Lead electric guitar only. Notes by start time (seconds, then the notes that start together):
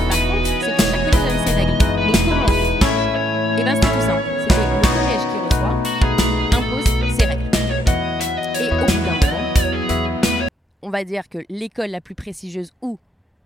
Already playing: A4
0.12 B4
0.63 C#5
1.14 D#5
1.98 B4
2.49 B4
2.82 E5
3.16 C#5
5.85 F#4
6.02 G#4
6.52 A4
7.03 B4
7.20 C#5
7.54 D#5
7.71 C#5
7.87 D#5
8.21 E5
8.37 D#5
8.54 C#5
8.88 B4
9.05 B4
9.21 D#5
9.63 C#5
9.72 G#4
10.23 B4
10.40 C#5